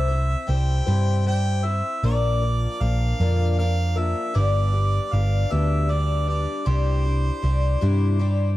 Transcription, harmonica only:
Already playing: E5
0.50 G5
1.27 G5
1.65 E5
2.05 D5
2.82 F5
3.59 F5
3.98 E5
4.36 D5
5.13 F5
5.52 E5
5.90 D5
6.29 D5
6.67 C5

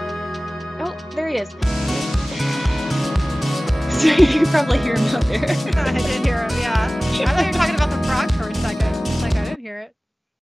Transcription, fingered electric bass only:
1.63 C#2
1.88 C#3
2.01 muted fingered electric bass stroke
2.14 C#2
2.39 C#3
2.65 C#2
2.91 C#3
3.04 muted fingered electric bass stroke
3.16 C#2
3.42 C#3
3.69 C#2
3.93 C#3
4.06 muted fingered electric bass stroke
4.19 C#2
4.45 C#3
4.71 C#2
4.96 C#3
5.09 muted fingered electric bass stroke
5.22 C#2
5.47 C#3
5.73 E2
5.99 E1
6.12 muted fingered electric bass stroke
6.25 E2
6.50 E1
6.75 E2
7.01 E1
7.14 muted fingered electric bass stroke
7.26 E2
7.52 E1
7.79 E2
8.04 E1
8.17 muted fingered electric bass stroke
8.30 E2
8.55 E1
8.81 E2
9.06 E1
9.32 E2

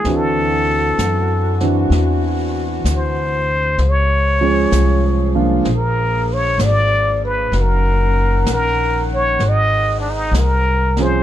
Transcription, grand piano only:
0.06 E3 C4 D4 F#4
1.61 E3 C4 D4 F#4
4.41 F3 G#3 C#4 G#4
5.35 F3 A#3 D4 F4
10.99 F3 C4 C#4 G#4

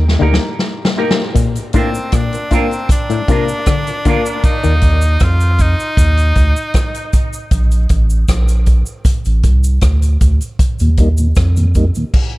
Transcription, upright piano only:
0.20 A#3 D#4 G4 A#4
0.97 A#3 D#4 G4 A#4
1.17 G4 A#4
1.74 A#3 D4 F4 A#4
2.33 F4 A#4
2.50 A#3 D4 F4 A#4
3.28 A#3 D4 F4 A#4
3.87 F4 A#4
4.05 A#3 D4 F4 A#4

